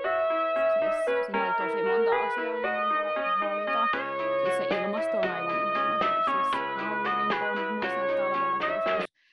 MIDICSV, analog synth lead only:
0, 0, Header, 1, 2, 480
1, 0, Start_track
1, 0, Tempo, 518583
1, 41, Time_signature, 5, 3, 24, 8
1, 8380, End_track
2, 0, Start_track
2, 0, Title_t, "Analog synth lead"
2, 0, Program_c, 0, 81
2, 38, Note_on_c, 0, 76, 103
2, 984, Note_off_c, 0, 76, 0
2, 990, Note_on_c, 0, 71, 91
2, 1101, Note_off_c, 0, 71, 0
2, 1235, Note_on_c, 0, 70, 91
2, 1963, Note_on_c, 0, 71, 99
2, 1977, Note_off_c, 0, 70, 0
2, 2438, Note_on_c, 0, 75, 105
2, 2452, Note_off_c, 0, 71, 0
2, 3387, Note_off_c, 0, 75, 0
2, 3392, Note_on_c, 0, 75, 102
2, 3620, Note_off_c, 0, 75, 0
2, 3643, Note_on_c, 0, 73, 106
2, 4358, Note_on_c, 0, 75, 103
2, 4372, Note_off_c, 0, 73, 0
2, 4607, Note_on_c, 0, 76, 96
2, 4621, Note_off_c, 0, 75, 0
2, 4852, Note_on_c, 0, 75, 99
2, 4866, Note_off_c, 0, 76, 0
2, 5567, Note_on_c, 0, 76, 92
2, 5581, Note_off_c, 0, 75, 0
2, 5803, Note_on_c, 0, 73, 90
2, 5817, Note_off_c, 0, 76, 0
2, 6046, Note_on_c, 0, 71, 92
2, 6060, Note_off_c, 0, 73, 0
2, 6531, Note_on_c, 0, 75, 91
2, 6545, Note_off_c, 0, 71, 0
2, 6773, Note_on_c, 0, 71, 89
2, 6787, Note_off_c, 0, 75, 0
2, 7246, Note_off_c, 0, 71, 0
2, 7254, Note_on_c, 0, 73, 83
2, 7930, Note_off_c, 0, 73, 0
2, 7985, Note_on_c, 0, 76, 101
2, 8309, Note_off_c, 0, 76, 0
2, 8309, Note_on_c, 0, 75, 101
2, 8380, Note_off_c, 0, 75, 0
2, 8380, End_track
0, 0, End_of_file